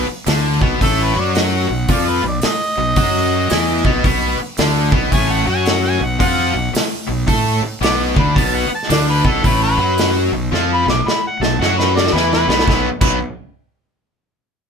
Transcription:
0.08 muted overdriven electric guitar stroke, muted fingered electric bass stroke
0.27 D2 D3 D4, snare, open hi-hat
0.61 B1 B2 B3, kick
0.81 A1 A2 A3 A4, kick, open hi-hat
1.03 B4
1.15 F#2 F#3 F#4 D5
1.35 F#5, snare, open hi-hat
1.68 B1 B2
1.89 F2 F3 F4 D5, kick, open hi-hat
2.10 B4
2.24 B1 B2
2.28 D5
2.42 muted fingered electric bass stroke, muted overdriven electric guitar stroke, snare, open hi-hat
2.46 D#5
2.78 B1 B2
2.96 F#2 F#3 F#4, kick, open hi-hat
3.50 E2 E3 E4, snare, open hi-hat
3.85 B1 B2 B3, kick
4.04 B1 B2 B3, kick, open hi-hat
4.40 muted overdriven electric guitar stroke, muted fingered electric bass stroke
4.57 D2 D3 D4, snare, open hi-hat
4.92 B1 B2 B3, kick
5.11 A1 A2 A3 G#5, kick, open hi-hat
5.32 F#5
5.46 F#2 F#3 F#4
5.51 G#5
5.66 F#5, snare, open hi-hat
5.85 G#5
6.00 B1 B2
6.04 F#5
6.19 F2 F3 F4 F#5, kick, open hi-hat
6.54 B1 B2
6.73 muted overdriven electric guitar stroke, muted fingered electric bass stroke, snare, open hi-hat
7.07 B1 B2
7.27 A2 A3 A4, kick, open hi-hat
7.61 muted fingered electric bass stroke, muted overdriven electric guitar stroke
7.81 B1 B2 B3 D6, snare, open hi-hat
8.16 D2 D3 D4 B5, kick
8.35 B1 B2 B3 A5, kick, open hi-hat
8.56 F#5
8.69 muted overdriven electric guitar stroke, muted fingered electric bass stroke
8.75 A5
8.83 snare
8.89 D2 D3 D4 D5, snare, open hi-hat
9.09 B4
9.24 B1 B2 B3 A4, kick
9.43 A1 A2 A3 B4, kick, open hi-hat
9.63 B4
9.78 F#2 F#3 F#4
9.98 snare, open hi-hat
10.32 B1 B2
10.52 F2 F3 F4, snare
10.74 B5
10.86 B1 B2 D6, snare
11.06 B5, muted fingered electric bass stroke, muted overdriven electric guitar stroke, snare
11.27 F#5
11.40 B1 B2 A5, snare
11.60 F#2 F#3 F#4 F#5, snare
11.78 B4, snare
11.96 D5, snare
12.07 snare
12.13 E2 E3 E4 B4, snare
12.33 B4, snare
12.48 B1 B2 B3, snare
12.59 snare
12.66 B1 B2 F#3 B3 B4, kick, snare
13.01 B1 B2 F#3 B3 B4, kick, crash

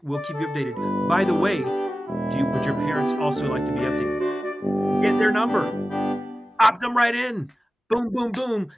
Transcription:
0.14 D5
0.34 A4
0.57 A4
0.75 G1 B4
1.20 B3 D4 G4
1.43 A4
1.64 B3 D4 G4
1.87 F#4
2.07 E1 E4
2.51 B3 E4 G4
2.74 D4 B4
2.92 B3 E4 G4
3.16 B3 G4
3.35 D2 D4 A4
3.76 A3 D4 F#4 D5
4.20 A3 D4 F#4 C5
4.42 F#4 D5
4.62 G1 B3 G4
5.04 B3 D4 G4
5.46 A1 B3 D4 G4
5.71 G1
5.90 G1 B3 D4 G4

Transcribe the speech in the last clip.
We'll keep you updated. By the way, do you, would your parents also like to be updated? Get their number, opt them right in. Boom, boom, boom.